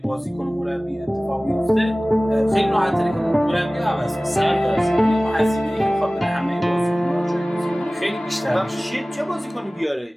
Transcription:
<<
  \new Staff \with { instrumentName = "Nylon-string guitar" } { \time 4/4 \key d \minor \tempo 4 = 146 <d' d''>8 <f f'>2 <g g'>4 <f f'>8 | <a a'>4 <a a'>4 <g g'>4 <f f'>8 <e e'>8 | <d' d''>8 <f f'>2 <g g'>4 <f f'>8 | <a a'>4 <a a'>4 <g g'>4 <f f'>4 |
f2. r4 | r1 | }
  \new Staff \with { instrumentName = "String section" } { \time 4/4 \key d \minor << { e''1~ | e''1 | e''1~ | e''1 |
<d a e' f'>1~ | <d a e' f'>1 | } \\ { <d, d f>1~ | <d, d f>1~ | <d, d f>1~ | <d, d f>1 |
r1 | r1 | } >> }
>>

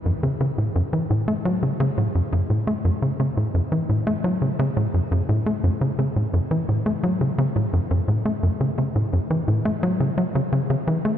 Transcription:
\new Staff \with { instrumentName = "Analog synth bass" } { \clef bass \time 4/4 \key fis \minor \tempo 4 = 86 fis,16 cis16 cis16 a,16 fis,16 e16 a,16 a16 fis16 cis16 cis16 a,16 fis,16 fis,16 a,16 a16 | fis,16 cis16 cis16 a,16 fis,16 e16 a,16 a16 fis16 cis16 cis16 a,16 fis,16 fis,16 a,16 a16 | fis,16 cis16 cis16 a,16 fis,16 e16 a,16 a16 fis16 cis16 cis16 a,16 fis,16 fis,16 a,16 a16 | fis,16 cis16 cis16 a,16 fis,16 e16 a,16 a16 fis16 cis16 fis16 cis16 cis16 cis16 e16 a16 | }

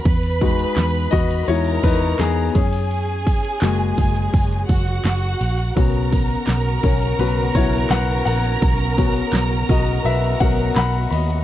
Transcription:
<<
  \new Staff \with { instrumentName = "Violin section" } { \time 4/4 \key b \major \tempo 4 = 84 <b' b''>2 <ais' ais''>4. <gis' gis''>8~ | <gis' gis''>2~ <gis' gis''>8 <fis' fis''>4. | <ais' ais''>1~ | <ais' ais''>1 | }
  \new Staff \with { instrumentName = "Grand piano" } { \time 4/4 \key b \major << { r4. <fis' dis''>8 <e' cis''>8 <dis' b'>8 <b gis'>8 <cis' gis'>8~ | <cis' gis'>8 r2. r8 | r4. <cis' ais'>8 b'8 <e' cis''>8 <b' fis''>8 <ais' fis''>8 | r4. <fis' dis''>8 <b' e''>8 <ais' fis''>8 <fis'' b''>8 <dis'' b''>8 | } \\ { r8 <gis dis' fis'>4. <gis dis' fis'>8 r4. | r4 <gis ais fis'>8 r2 r8 | <b cis' fis'>4. r8 <b cis' fis'>8 r4. | r8 <b cis' fis'>2 <b cis' fis'>8 r4 | } >> }
  \new Staff \with { instrumentName = "String section" } { \time 4/4 \key b \major << { r1 | r1 | fis'1 | fis'1 | } \\ { r1 | r1 | <cis b>1~ | <cis b>1 | } >> }
  \new Staff \with { instrumentName = "Picked electric bass" } { \clef bass \time 4/4 \key b \major e,4 e,8 e,8 e,8 e,8 e,8 fis,8~ | fis,4 fis,,8 fis,,8 fis,,8 fis,,8 fis,,8 ais,,8 | b,,4 b,,8 b,,8 b,,8 b,,8 b,,8 ais,,8 | b,,4 b,,8 b,,8 b,,8 b,,8 b,,8 dis,8 | }
  \new DrumStaff \with { instrumentName = "Drums" } \drummode { \time 4/4 <bd cymr>16 cymr16 <bd cymr>16 cymr16 <hc cymr sn>16 cymr16 <bd cymr>16 cymr16 cymr8 <bd cymr>16 cymr16 <hc cymr sn>8 <hho bd cymr>16 cymr16 | cymr8 <bd cymr>16 cymr16 <hc cymr sn>16 cymr16 <bd cymr>16 cymr16 <bd cymr>16 cymr16 <bd cymr>16 cymr16 <hc cymr sn>16 cymr16 <hho cymr>16 cymr16 | <bd cymr>16 cymr16 <bd cymr>16 cymr16 <hc cymr sn>16 cymr16 <bd cymr>16 cymr16 cymr8 <bd cymr>16 cymr16 <hc cymr sn>8 <hho cymr>16 cymr16 | <bd cymr>16 cymr16 <bd cymr>16 cymr16 <hc cymr sn>16 cymr16 <bd cymr>16 cymr16 cymr8 <bd cymr>16 cymr16 <hc cymr sn>8 <hho cymr>16 cymr16 | }
>>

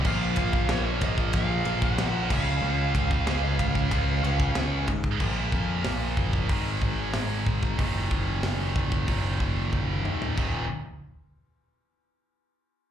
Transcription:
<<
  \new Staff \with { instrumentName = "Lead electric guitar" } { \time 4/4 \key ees \minor \tempo 4 = 93 f''4 des''8 ees''8 f''8. ges''8. f''8~ | f''2. r4 | r1 | r1 |
r1 | }
  \new Staff \with { instrumentName = "Distorted electric guitar" } { \clef bass \time 4/4 \key ees \minor <bes, f bes>2~ <bes, f bes>8 <bes, f bes>8 <bes, f bes>8 <des aes des'>8~ | <des aes des'>2 <des aes des'>8 <des aes des'>4 r8 | <bes, f bes>2 <aes, ees aes>2 | <ees, bes, ees>1 |
<ees, bes, ees>8 r2. r8 | }
  \new Staff \with { instrumentName = "Distorted electric guitar" } { \clef bass \time 4/4 \key ees \minor <bes, f bes>4. <bes, f bes>2 <des aes des'>8~ | <des aes des'>4 <des aes des'>2~ <des aes des'>8 r8 | <bes, f bes>2 <aes, ees aes>2 | <ees, bes, ees>2 <ees, bes, ees>2 |
<ees, bes, ees>8 r2. r8 | }
  \new Staff \with { instrumentName = "Picked electric bass" } { \clef bass \time 4/4 \key ees \minor bes,,8 bes,,8 bes,,8 bes,,8 bes,,8 bes,,8 bes,,8 des,8 | des,8 des,8 des,8 des,8 des,8 des,8 des,8 aes,8 | bes,,8 f,8 bes,,8 ges,,8 aes,,8 aes,,8 aes,,8 aes,,8 | ges,,4 ges,,8 ges,,8 ges,,4 ges,,8 ees,8 |
ees,,8 r2. r8 | }
  \new DrumStaff \with { instrumentName = "Drums" } \drummode { \time 4/4 <cymc bd>8 <bd cymr>16 bd16 <cymr sn>8 <bd cymr>16 bd16 <bd cymr>8 cymr16 bd16 <cymr sn>8 <cymc bd>8 | r8 <bd cymr>16 bd16 <cymr sn>8 <bd cymr>16 bd16 <bd cymr>8 cymr16 bd16 <cymr sn>8 <bd cymr>16 bd16 | <cymc bd>8 bd8 <hho sn>8 bd16 bd16 <hho bd>8 bd8 <hho sn>8 bd16 bd16 | <hho bd>8 bd8 <hho sn>8 bd16 bd16 <hho bd>8 bd8 bd8 toml16 tomfh16 |
<cymc bd>4 r4 r4 r4 | }
>>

